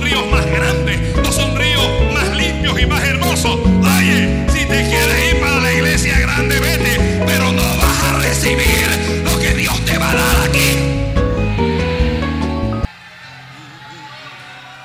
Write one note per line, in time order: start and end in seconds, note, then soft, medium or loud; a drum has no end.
0.00 0.29 D#3 soft
0.00 0.16 B3 medium
0.00 0.17 F#4 soft
0.00 0.17 A#4 medium
0.10 0.49 G#3 medium
0.10 0.54 G#4 medium
0.10 kick soft
0.10 closed hi-hat soft
0.31 0.90 C#2 medium
0.31 1.12 C#3 medium
0.31 1.11 E3 medium
0.31 1.11 B3 medium
0.31 1.12 D#4 medium
0.31 1.83 B4 soft
0.31 kick medium
0.31 cross-stick medium
0.31 closed hi-hat soft
0.52 1.10 B3 medium
0.52 1.17 B4 medium
0.52 closed hi-hat soft
0.73 closed hi-hat soft
0.94 1.13 G#1 medium
0.94 kick soft
0.94 closed hi-hat soft
1.15 1.34 G#1 medium
1.15 1.96 G#2 medium
1.15 1.74 E3 medium
1.15 1.74 B3 soft
1.15 1.35 C#4 medium
1.15 1.74 D#4 medium
1.15 1.38 C#5 loud
1.15 kick medium
1.15 cross-stick medium
1.15 closed hi-hat soft
1.35 1.94 G#1 medium
1.35 1.55 C#4 medium
1.35 1.57 C#5 medium
1.35 2.15 D#5 medium
1.35 closed hi-hat soft
1.57 1.76 B3 medium
1.57 1.79 B4 medium
1.57 closed hi-hat soft
1.77 2.36 B3 medium
1.77 1.97 B3 medium
1.77 2.36 D#4 medium
1.77 2.37 G#4 medium
1.77 2.16 C#5 soft
1.77 kick soft
1.77 cross-stick medium
1.77 closed hi-hat soft
1.81 2.00 B4 medium
1.98 2.57 C#2 medium
1.98 2.79 C#3 medium
1.98 2.18 A3 medium
1.98 2.21 A4 medium
1.98 kick medium
1.98 closed hi-hat soft
2.19 2.77 G#3 medium
2.19 2.77 G#4 medium
2.19 closed hi-hat soft
2.39 2.96 B3 medium
2.39 2.96 D#4 medium
2.39 2.96 G#4 medium
2.39 cross-stick medium
2.39 closed hi-hat soft
2.60 2.80 E2 medium
2.60 kick soft
2.60 closed hi-hat soft
2.77 2.99 F#3 medium
2.77 2.99 F#4 medium
2.81 3.01 E2 medium
2.81 3.63 C#3 medium
2.81 kick medium
2.81 closed hi-hat soft
3.02 3.61 E2 medium
3.02 3.81 C#5 soft
3.02 closed hi-hat soft
3.22 3.50 B3 medium
3.22 3.50 D#4 medium
3.22 3.51 G#4 medium
3.22 cross-stick medium
3.22 closed hi-hat soft
3.44 3.83 A#3 medium
3.44 3.83 A#4 medium
3.44 kick soft
3.44 closed hi-hat soft
3.64 4.23 F#2 medium
3.64 4.46 F#3 medium
3.64 4.03 A#3 medium
3.64 4.03 E4 medium
3.64 4.03 G#4 medium
3.64 kick medium
3.64 cross-stick medium
3.64 closed hi-hat soft
3.84 4.43 C#4 medium
3.84 4.47 C#5 loud
3.84 closed hi-hat soft
4.06 4.65 A#3 medium
4.06 4.66 E4 medium
4.06 4.66 G#4 medium
4.06 closed hi-hat soft
4.27 4.47 C#2 medium
4.27 kick soft
4.27 closed hi-hat soft
4.48 4.67 C#2 medium
4.48 5.29 C#3 medium
4.48 4.68 C#4 medium
4.48 4.70 C#5 loud
4.48 kick medium
4.48 cross-stick medium
4.48 closed hi-hat soft
4.68 5.28 C#2 medium
4.68 4.89 G#3 medium
4.68 5.28 A#3 medium
4.68 5.28 E4 medium
4.68 5.28 G#4 medium
4.68 4.91 G#4 medium
4.68 closed hi-hat soft
4.90 5.09 A#3 medium
4.90 5.13 A#4 medium
4.90 closed hi-hat soft
5.10 5.50 B3 medium
5.10 5.55 B4 medium
5.10 kick soft
5.10 cross-stick soft
5.10 closed hi-hat soft
5.31 5.90 E2 medium
5.31 6.13 E3 medium
5.31 5.58 B3 medium
5.31 5.58 C#4 medium
5.31 5.59 G#4 medium
5.31 kick medium
5.31 closed hi-hat soft
5.52 6.11 B3 medium
5.52 closed hi-hat soft
5.57 6.13 B4 medium
5.73 6.15 B3 medium
5.73 6.15 C#4 medium
5.73 6.15 G#4 medium
5.73 cross-stick medium
5.73 closed hi-hat soft
5.94 6.13 B1 medium
5.94 kick soft
5.94 closed hi-hat soft
6.15 6.34 B1 medium
6.15 6.97 B2 soft
6.15 kick medium
6.15 closed hi-hat soft
6.36 6.94 B1 medium
6.36 6.95 B3 medium
6.36 6.95 C#4 medium
6.36 6.96 G#4 medium
6.36 closed hi-hat soft
6.56 cross-stick medium
6.56 closed hi-hat soft
6.77 7.17 G#3 medium
6.77 7.22 G#4 medium
6.77 kick soft
6.77 closed hi-hat soft
6.97 7.57 F#2 medium
6.97 7.79 F#3 soft
6.97 7.54 A3 medium
6.97 7.54 E4 medium
6.97 7.55 G#4 medium
6.97 kick medium
6.97 cross-stick medium
6.97 closed hi-hat soft
7.19 7.78 B3 medium
7.19 7.83 B4 medium
7.19 8.72 D#5 soft
7.19 closed hi-hat soft
7.40 closed hi-hat soft
7.61 7.80 C#2 medium
7.61 kick soft
7.61 closed hi-hat soft
7.81 8.01 C#2 medium
7.81 8.63 C#3 medium
7.81 8.41 A3 medium
7.81 8.02 C#4 medium
7.81 8.41 E4 medium
7.81 8.41 G#4 medium
7.81 8.03 C#5 medium
7.81 kick medium
7.81 cross-stick medium
7.81 closed hi-hat soft
8.02 8.61 C#2 medium
8.02 8.22 C#4 medium
8.02 8.25 C#5 medium
8.02 closed hi-hat soft
8.24 8.30 B3 medium
8.24 8.31 B4 medium
8.24 closed hi-hat soft
8.44 8.64 B3 medium
8.44 9.04 B3 medium
8.44 9.04 C#4 medium
8.44 9.04 G#4 medium
8.44 8.65 B4 medium
8.44 kick soft
8.44 cross-stick medium
8.44 closed hi-hat soft
8.65 9.24 E2 medium
8.65 9.47 E3 medium
8.65 8.85 A3 medium
8.65 8.87 A4 medium
8.65 kick medium
8.65 closed hi-hat soft
8.86 9.65 G#3 medium
8.86 9.66 G#4 medium
8.86 closed hi-hat soft
9.07 9.87 B3 medium
9.07 9.87 C#4 medium
9.07 9.87 G#4 medium
9.07 cross-stick medium
9.07 closed hi-hat soft
9.28 9.47 B1 medium
9.28 kick soft
9.28 closed hi-hat soft
9.48 9.68 B1 medium
9.48 9.88 B2 medium
9.48 kick medium
9.48 closed hi-hat soft
9.70 9.89 A1 medium
9.70 closed hi-hat soft
9.90 10.29 D2 medium
9.90 10.28 F3 medium
9.90 10.29 C4 soft
9.90 10.29 E4 medium
9.90 cross-stick medium
9.90 closed hi-hat soft
10.11 10.50 B3 medium
10.11 10.54 B4 medium
10.11 kick soft
10.11 closed hi-hat soft
10.31 10.91 C#2 medium
10.31 11.14 C#3 medium
10.31 10.88 E3 medium
10.31 10.88 B3 medium
10.31 10.89 D#4 medium
10.31 kick medium
10.31 cross-stick medium
10.31 closed hi-hat soft
10.51 11.11 C#4 medium
10.51 11.16 C#5 loud
10.51 closed hi-hat soft
10.74 closed hi-hat soft
10.95 11.14 G#1 medium
10.95 kick soft
10.95 closed hi-hat soft
11.15 11.35 G#1 medium
11.15 11.56 G#2 medium
11.15 11.44 E3 soft
11.15 11.44 B3 medium
11.15 11.35 C#4 medium
11.15 11.44 D#4 medium
11.15 11.38 C#5 medium
11.15 kick medium
11.15 cross-stick medium
11.15 closed hi-hat soft
11.36 11.56 G#1 medium
11.36 11.56 G#3 medium
11.36 11.58 G#4 medium
11.36 closed hi-hat soft
11.56 11.96 E2 medium
11.56 11.76 A#3 medium
11.56 11.75 A#3 medium
11.56 11.75 D4 medium
11.56 11.75 G4 medium
11.56 11.79 A#4 medium
11.56 closed hi-hat soft
11.77 12.38 A3 medium
11.77 12.16 B3 medium
11.77 12.38 C#4 medium
11.77 12.38 F#4 medium
11.77 12.22 B4 medium
11.77 kick soft
11.77 cross-stick soft
11.77 closed hi-hat soft
11.99 12.58 D#2 medium
11.99 12.81 D#3 medium
11.99 kick medium
11.99 closed hi-hat soft
12.19 12.78 C#4 medium
12.19 12.80 C#5 medium
12.19 closed hi-hat soft
12.41 12.85 A3 soft
12.41 12.85 C#4 medium
12.41 12.85 F#4 medium
12.41 12.85 A5 soft
12.41 cross-stick medium
12.41 closed hi-hat soft
12.57 12.85 C#6 soft
12.62 12.81 A2 medium
12.62 kick soft
12.62 closed hi-hat soft
12.73 12.85 D#6 soft